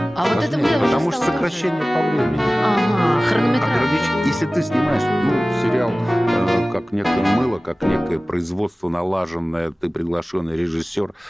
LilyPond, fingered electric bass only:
\new Staff \with { instrumentName = "Fingered electric bass" } { \clef bass \time 4/4 \key ees \minor \tempo 4 = 154 r8 bes,,8 r8 bes,,8 ees,8 r8 ees,8 r8 | r4. ces,4. bes,,4~ | bes,,4. fes,4. gis,,4~ | gis,,4. ces,4. bes,,4 |
bes,,8 bes,,8 r4 e,8 e,8 r4 | ees,8 r2. r8 | }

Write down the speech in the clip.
А вот это мне уже Потому что стало тоже- сокращение по времени. Ага, хронометраж. Жесткий. если ты снимаешь, ну, сериал э, как некое мыло, как некое производство налаженное, ты приглашенный режиссер,